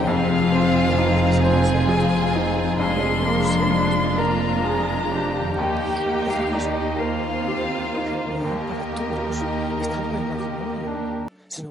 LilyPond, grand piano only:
\new Staff \with { instrumentName = "Grand piano" } { \time 6/8 \key ees \major \tempo 4. = 43 f,8 c'8 ees'8 c''8 aes'8 ees'8 | f,8 bes8 d'8 bes'8 aes'8 d'8 | ees,8 bes8 ees'8 bes'8 g'8 ees'8 | ees,8 bes8 ees'8 bes'8 g'8 d'8 | }